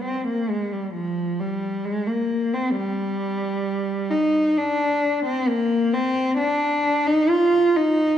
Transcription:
\new Staff \with { instrumentName = "Cello" } { \time 3/4 \key g \phrygian \tempo 4 = 66 c'16 bes16 aes16 g16 f8 g8 aes16 bes8 c'16 | \key d \phrygian g4. ees'8 d'8. c'16 | bes8 c'8 d'8. ees'16 f'8 ees'8 | }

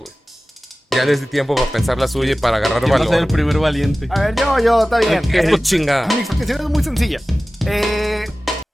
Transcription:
<<
  \new Staff \with { instrumentName = "808-style bass" } { \clef bass \time 4/4 \key gis \minor \tempo 4 = 139 r1 | b,,2~ b,,8 b,,8 ais,,16 b,,16 dis,8 | b,,8. b,,8. b,,2~ b,,8 | gis,,4. r4 gis,,8. dis,16 gis,,8 |
e,,8. e,,8. b,,2~ b,,8 | }
  \new DrumStaff \with { instrumentName = "Drums" } \drummode { \time 4/4 hh8 hho8 \tuplet 3/2 { hh16 hh16 hh16 hh16 r16 r16 } <hh sn>32 hh32 hh32 hh32 hh8 hh8 <hh sn>32 hh32 hh32 hh32 | <hh bd>8 <hh hho>16 hh16 hh32 hh32 hh32 hh32 hh8 <hh sn>8 <hh bd>32 hh32 hh32 hh32 hh8 <hh bd>8 | <hh bd>8 hho16 bd16 hh8 <hh bd>8 <hh sn>8 hh8 hh8 <hh sn>8 | <hh bd>8 <hh hho>16 hh16 hh32 hh32 hh32 hh32 hh8 <hh sn>8 <hh bd>32 hh32 hh32 hh32 hh8 <hh bd>8 |
<hh bd>8 hho16 bd16 \tuplet 3/2 { hh16 hh16 hh16 <hh bd>16 r16 r16 } <hh sn>32 hh32 hh32 hh32 hh8 hh8 <hh sn>32 hh32 hh16 | }
>>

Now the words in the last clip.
güey. Ya les di tiempo para pensar la suya y para agarrar ¿Quién va a valor. ser el primer valiente? A ver, yo, yo, está bien. Esto Eh, chinga. Mi explicación es muy sencilla. Eh,